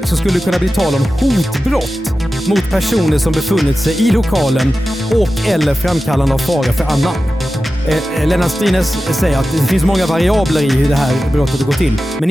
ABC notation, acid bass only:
X:1
M:4/4
L:1/16
Q:1/4=118
K:Am
V:1 name="Acid bass" clef=bass
A,, E, C, z C, A, A, A,, A,, A,, C, A,, C, z3 | A,, E, C, z C, A, A, A,, A,, A,, C, A,, C, z3 | A,, E, C, z C, A, A, A,, A,, A,, A,, A, G,, z G,, z | A,, E, C, z C, A, A, A,, A,, A,, C, A,, C, z3 |
A,, E, C, z C, A, A, A,, A,, A,, C, A,, C, z3 | A,, E, C, z C, A, A, A,, A,, A,, C, A,, C, z3 |]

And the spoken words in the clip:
så skulle det kunna bli tal om hotbrott mot personer som befunnit sig i lokalen och eller framkallande av fara för annan. Eh, Lennart Strines säger att det finns många variabler i hur det här brottet går till, men